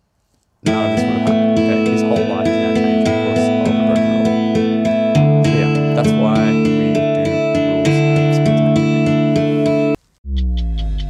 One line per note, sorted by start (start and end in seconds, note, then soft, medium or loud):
0.67 3.04 A2 medium
0.67 1.56 E4 soft
0.97 1.85 B3 soft
1.27 2.16 A3 soft
1.57 2.45 E4 soft
1.86 2.74 B3 soft
2.16 3.65 A3 soft
2.45 3.06 E4 soft
2.75 3.35 B3 soft
3.05 5.14 A2 medium
3.05 3.95 E4 medium
3.36 4.24 B3 soft
3.65 4.54 A3 soft
3.95 4.84 E4 soft
4.25 5.22 B3 soft
4.55 6.04 A3 soft
4.85 5.45 E4 medium
5.15 5.43 D3 medium
5.44 7.84 D3 medium
5.44 6.35 E4 medium
5.75 6.64 D4 soft
6.04 6.95 A3 soft
6.35 7.25 E4 soft
6.65 7.54 D4 soft
6.95 8.45 A3 soft
7.25 7.85 E4 soft
7.55 8.15 D4 soft
7.85 9.95 D3 medium
7.85 8.75 E4 medium
8.16 9.05 D4 soft
8.46 9.35 A3 soft
8.76 9.65 E4 soft
9.06 9.95 D4 soft
9.36 9.95 A3 soft
9.66 9.95 E4 soft